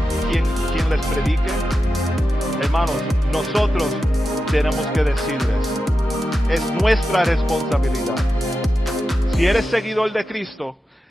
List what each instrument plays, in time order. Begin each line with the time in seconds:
Already playing: string section D#3 A#3 G4, grand piano A#3 D#4 G4 A#4
0.00 detuned saw bass D#2, supersaw synth G3 A#3 D#4 A#4 C5
0.10 open hi-hat
0.22 detuned saw bass D#1, supersaw synth G3 A#3 D#4 A#4 C5, closed hi-hat
0.32 detuned saw bass F1, string section C3 G#3 F4, supersaw synth G#3 C4 F4 C5 F5, grand piano C4 F4 G#4 C5, kick, closed hi-hat
0.45 open hi-hat
0.56 open hi-hat
0.68 detuned saw bass F1, supersaw synth G#3 C4 F4 C5 F5, closed hi-hat
0.79 kick, clap, closed hi-hat
0.91 closed hi-hat
1.03 detuned saw bass F1, supersaw synth G#3 C4 F4 C5 G5, open hi-hat
1.14 closed hi-hat
1.26 kick, closed hi-hat
1.37 detuned saw bass F1, supersaw synth G#3 C4 F4 C5 F5, closed hi-hat
1.49 detuned saw bass F1, supersaw synth G#3 C4 F4 C5 D#5, clap, open hi-hat
1.60 closed hi-hat
1.71 grand piano C4 F4 G#4 C5, kick, clap, closed hi-hat
1.83 detuned saw bass F2, supersaw synth G#3 C4 F4 C5 D#5, closed hi-hat
1.95 open hi-hat
2.07 closed hi-hat
2.17 string section D#3, grand piano D#3 C4 G4, supersaw synth G3 D4 D#4 D5, kick, closed hi-hat
2.30 closed hi-hat
2.41 open hi-hat
2.53 supersaw synth G3 D4 D#4 C5 D5, closed hi-hat
2.64 kick, clap, closed hi-hat
2.76 closed hi-hat
2.87 supersaw synth G3 D4 D#4 C5 D#5, open hi-hat
2.99 closed hi-hat
3.10 kick, closed hi-hat
3.22 supersaw synth G3 D4 D#4 C5 D5, closed hi-hat
3.33 supersaw synth G3 D4 D#4 C5 D5, open hi-hat
3.45 closed hi-hat
3.56 grand piano C4 D4 D#4 G4, kick, clap, closed hi-hat
3.68 supersaw synth G3 D4 D#4 C5 D5
3.80 open hi-hat
3.91 supersaw synth G3 D4 D#4 C5 D5, closed hi-hat
4.01 supersaw synth G#3 C4 D#4 A#4 D#5, string section A#3 G#4, grand piano C4 D#4 G#4 A#4, kick, closed hi-hat
4.14 open hi-hat
4.26 open hi-hat
4.37 supersaw synth G#3 C4 D#4 A#4 D#5, closed hi-hat
4.49 kick, clap, closed hi-hat
4.60 closed hi-hat
4.72 supersaw synth G#3 C4 D#4 A#4 F5, open hi-hat
4.83 closed hi-hat
4.95 kick, closed hi-hat
5.06 supersaw synth G#3 C4 D#4 A#4 D#5, closed hi-hat
5.18 supersaw synth G#3 C4 D#4 A#4 D#5, clap, open hi-hat
5.30 closed hi-hat
5.40 grand piano C4 D#4 G#4 A#4, kick, clap, closed hi-hat
5.53 supersaw synth G#3 C4 D#4 A#4 C5
5.64 open hi-hat
5.76 supersaw synth G#3 C4 D#4 A#4 C5, closed hi-hat
5.86 string section D#3 G4, supersaw synth G3 A#3 D#4 A#4 D#5, grand piano A#3 D#4 G4 A#4, kick, closed hi-hat
5.99 closed hi-hat
6.10 open hi-hat
6.22 supersaw synth G3 A#3 D#4 A#4 D#5, closed hi-hat
6.33 kick, clap, closed hi-hat
6.45 closed hi-hat
6.56 supersaw synth G3 A#3 D#4 A#4 F5, open hi-hat
6.68 closed hi-hat
6.80 kick, closed hi-hat
6.91 supersaw synth G3 A#3 D#4 A#4 D#5, closed hi-hat
7.03 supersaw synth G3 A#3 D#4 A#4 D#5, open hi-hat
7.14 closed hi-hat
7.25 grand piano A#3 D#4 G4 A#4, kick, clap, closed hi-hat
7.37 supersaw synth G3 A#3 D#4 A#4 C5
7.49 open hi-hat
7.60 supersaw synth G3 A#3 D#4 A#4 C5, closed hi-hat
7.71 string section C3 G#3 F4, supersaw synth G#3 C4 F4 C5 F5, grand piano C4 F4 G#4 C5, kick, closed hi-hat
7.83 open hi-hat
7.95 open hi-hat
8.06 supersaw synth G#3 C4 F4 C5 F5, closed hi-hat
8.18 kick, clap, closed hi-hat
8.29 closed hi-hat
8.41 supersaw synth G#3 C4 F4 C5 G5, open hi-hat
8.53 closed hi-hat
8.64 kick, closed hi-hat
8.76 supersaw synth G#3 C4 F4 C5 F5, closed hi-hat
8.86 supersaw synth G#3 C4 F4 C5 D#5, grand piano C4 F4 G#4 C5, clap, open hi-hat
8.99 closed hi-hat
9.10 kick, clap, closed hi-hat
9.22 supersaw synth G#3 C4 F4 C5 D#5, closed hi-hat
9.32 detuned saw bass C2, string section C3 D#3 D4, supersaw synth G3 D4 D#4 C5 D5, grand piano C4 D4 D#4 G4, kick, crash